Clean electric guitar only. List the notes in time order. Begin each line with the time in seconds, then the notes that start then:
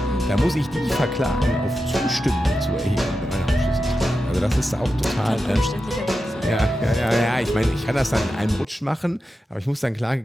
Already playing: B4
0.41 A#4
0.76 A#4
0.92 B4
1.44 E5
1.95 G5
2.12 G#5
2.30 G#5
2.46 E5
2.98 D5
3.49 E5
4.09 D5
5.57 B4
5.91 C#5
6.43 E5
6.85 D5
6.96 C#5
7.13 B4
7.47 A4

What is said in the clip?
Mhm. Da muss ich die verklagen auf Zustimmung zur Erhebung meiner Aufschließungsklage. Also das ist da auch total. Kann ein umständlicher äh, Weg sein. Ja, ja, ja, ja. Ich meine, ich kann das dann in einem Rutsch machen, aber ich muss dann Klage